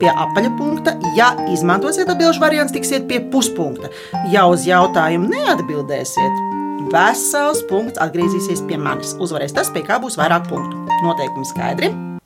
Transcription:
<<
  \new Staff \with { instrumentName = "Music box" } { \time 3/4 \key f \mixolydian \tempo 4 = 88 bes''4. a''8 g''4 | f''2 r4 | g''4 a''4 c'''4 | bes''2 r4 |
c'''4 d'''4 ees'''4 | d'''8 c'''8 bes''4 r4 | }
  \new Staff \with { instrumentName = "Nylon-string guitar" } { \time 3/4 \key f \mixolydian << { r2. | r2. | r2. | r2 bes'16 d''16 f''8 |
r2. | r2. | } \\ { ees8 bes8 ees'8 bes'8 ees'8 g'8 | f8 c'8 a'8 ees''8 a'8 c''8 | f8 c'8 a'4 c''4 | g8 d'8 g'4 bes'4 |
g8 d8 ees''4 g''4 | f8 d'8 d''4 f8 c'8 | } >> }
>>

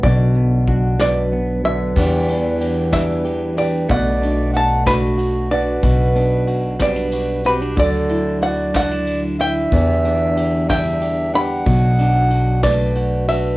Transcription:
<<
  \new Staff \with { instrumentName = "Five-string banjo" } { \time 6/8 \key b \phrygian \tempo 4. = 62 << { r4. d''4 e''8~ | e''4. e''4 d''8 | fis''4 a''8 b'4 d''8~ | d''4. d''4 b'8 |
d''4 fis''8 fis''4 g''8~ | g''4. g''4 b''8~ | b''4. d''4 e''8 | } \\ { d''2~ d''8 r8 | r2. | r2. | r2. |
r2. | r2. | r2. | } >> }
  \new Staff \with { instrumentName = "Clarinet" } { \time 6/8 \key b \phrygian r4. b'4 b'8~ | b'4. b'4 b'8 | d''4 fis''8 fis'4 b'8~ | b'4. b'4 g'8 |
a'4 d''8 d''4 e''8~ | e''4. e''4 fis''8~ | fis''4. b'4 b'8 | }
  \new Staff \with { instrumentName = "Clean electric guitar" } { \time 6/8 \key b \phrygian <fis b d'>8 b8 d'8 fis8 b8 fis8 | <b g'>8 d'8 g'8 d'8 g'8 d'8 | <a fis'>8 d'8 fis'8 d'8 fis'8 d'8 | fis'8 d'8 fis'8 c'16 d'16 fis'8 c'16 d'16 |
<fis fis'>8 e'8 fis'8 d'16 e'8. e'8 | <b g'>8 d'8 g'8 d'8 g'8 d'8 | <fis fis'>8 d'8 fis'8 d'8 fis'8 d'8 | }
  \new Staff \with { instrumentName = "Nylon-string guitar" } { \time 6/8 \key b \phrygian << { d4 fis'2 | <e g d' g'>8 d'4 g4 g'8 | r8 d'4 a4 fis'8 | r8 b4 g4 fis'8 |
r8 e'4 d'4 e'8~ | e'8 d'4 g4 g'8 | r8 d'4 a4 fis'8 | } \\ { b,4. b,8 r8 d8 | e,2. | b,2. | b,2. |
d2. | e,2. | b,2. | } >> }
  \new Staff \with { instrumentName = "Upright bass" } { \clef bass \time 6/8 \key b \phrygian b,,2. | e,2. | b,,2. | b,,2. |
d,2. | e,2. | b,,2. | }
  \new DrumStaff \with { instrumentName = "Drums" } \drummode { \time 6/8 <hh bd>8 hh8 <hh bd>8 <hh sn>8 hh8 hh8 | <cymc bd>8 cymr8 cymr8 <bd cymr sn>8 cymr8 cymr8 | <bd cymr>8 cymr8 cymr8 <bd cymr sn>8 cymr8 cymr8 | <bd cymr>8 cymr8 cymr8 <bd cymr sn>8 cymr8 cymr8 |
<bd cymr>8 cymr8 cymr8 <bd cymr sn>8 cymr8 cymr8 | <bd cymr>8 cymr8 cymr8 <bd cymr sn>8 cymr8 cymr8 | <bd cymr>8 cymr8 cymr8 <bd cymr sn>8 cymr8 cymr8 | }
>>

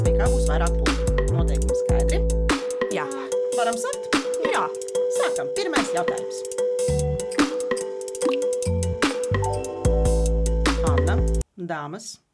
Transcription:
<<
  \new Staff \with { instrumentName = "Kalimba" } { \time 4/4 \key c \major \tempo 4 = 147 b'8 b'4 a'8. b'8 g'16 a'4 | b'8 b'4 a'8. b'8 g'16 a'4 | b'8 b'4 a'8. b'8 g'16 a'4 | b'8 b'4 a'8. b'8 g'16 a'4 |
b'8 b'4 a'8. b'8 g'16 a'4 | b'8 b'4 a'8. b'8 g'16 a'4 | b'8 b'4 a'8. b'8 g'16 a'4 | }
  \new Staff \with { instrumentName = "808-style bass" } { \clef bass \time 4/4 \key c \major a,,8 a,,2 g,,8 c16 a,,8 b,,16 | r8 a,,4. r2 | r1 | r1 |
r1 | r1 | a,,8 a,,2 e,8. a,,8. | }
  \new DrumStaff \with { instrumentName = "Drums" } \drummode { \time 4/4 hh8 hho8 hh8 hh8 <hc hh sn>8 hh16 ss16 \tuplet 3/2 { hh16 r16 r16 hh16 hh16 hh16 } | hh8 <hh hho>16 hh16 hh8 hh8 <hc hh sn>8 hh16 ss16 hh8 hh8 | hh8 hho8 hh8 hh8 <hc hh sn>8 hh16 ss16 \tuplet 3/2 { hh16 r16 r16 hh16 hh16 hh16 } | hh8 hho8 hh8 hh8 <hc hh sn>8 hh16 ss16 \tuplet 3/2 { hh16 r16 r16 hh16 hh16 hh16 } |
hh8 hho8 hh8 hh8 <hc hh sn>8 hh16 ss16 \tuplet 3/2 { hh16 r16 r16 hh16 hh16 hh16 } | hh8 <hh hho>16 hh16 hh8 hh8 <hc hh sn>8 hh16 ss16 hh8 hh8 | hh8 hho8 hh8 hh8 <hc hh sn>8 hh16 ss16 \tuplet 3/2 { hh16 r16 r16 hh16 hh16 r16 } | }
>>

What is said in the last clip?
pie kā būs vairāk punktu. Noteikumi skaidri. Jā, Varam sākt? jā. Sākam. Pirmais jautājums. Anna, dāmas,